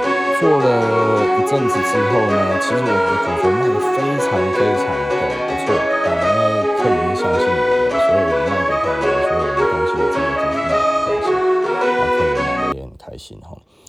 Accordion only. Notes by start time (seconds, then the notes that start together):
0.04 C#5
0.42 G#4
0.60 A#4
1.17 F#4
1.46 G#4
1.56 F#4
1.73 C#5
1.94 B4
2.11 C#5
2.29 D#5
2.51 C#5
2.69 B4
2.80 B4
2.86 A#4
3.26 G#4
3.43 F#4
3.73 G#4
3.82 F#4
3.99 C#5
4.18 B4
4.36 C#5
4.53 B4
5.69 C#5
5.89 D#5
6.06 E5
6.15 E5
6.23 D#5
6.62 G#4
6.80 F#4
7.19 A#4
7.37 B4
7.93 E5
8.13 C#5
8.31 B4
8.48 C#5
8.69 D#5
8.87 B4
9.06 C#5
9.25 D#5
9.43 C#5
9.59 A#4
9.98 A#4
10.14 C#5
10.36 D#5
10.54 E5
10.71 D#5
11.09 G#4
11.19 G#4
11.25 F#4
11.64 A#4
11.80 B4
12.36 C#5
12.57 D#5